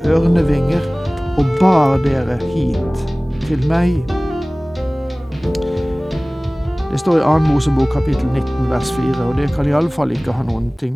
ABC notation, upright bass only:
X:1
M:4/4
L:1/16
Q:"Swing 16ths" 1/4=89
K:Flyd
V:1 name="Upright bass" clef=bass
F,,,4 G,,,4 A,,,4 F,,,4 | E,,,4 B,,,4 _E,,4 C,,4 | D,,4 C,,3 z D,,4 B,,,4 | C,,4 _B,,,4 G,,,4 G,,,4 |]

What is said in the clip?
ørnevinger og bar dere hit til meg. Det står i 2. Mosebok kapittel 19 vers 4, og det kan iallfall ikke ha noen ting